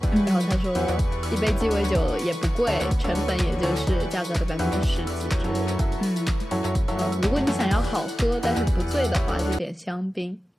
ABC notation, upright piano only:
X:1
M:4/4
L:1/16
Q:"Swing 16ths" 1/4=125
K:Edor
V:1 name="Upright piano"
[E,EGBd]2 z4 [E,EGBf] [E,EGBd]4- [E,EGBd] [EGBc] [D,DFAc]3 | [D,DFAd]2 z4 [D,DFAc] [D,DFAc] z [D,DFAc]2 z [D,DFAc]2 [E,DFAc] z | [E,EGBd]2 z4 [E,EGBf] [E,EGBd]4- [E,EGBd] [F,EGBc] [F,EFAc]3 | [F,EFAe]2 z4 [F,EFAc] [F,EFAc] z [F,EFAc]2 z [F,EFAc]2 [E,EFAc] z |
[E,EGBd]2 z4 [E,EGBf] [E,EGBd]4- [E,EGBd] [EGBc] [D,DFAc]3 |]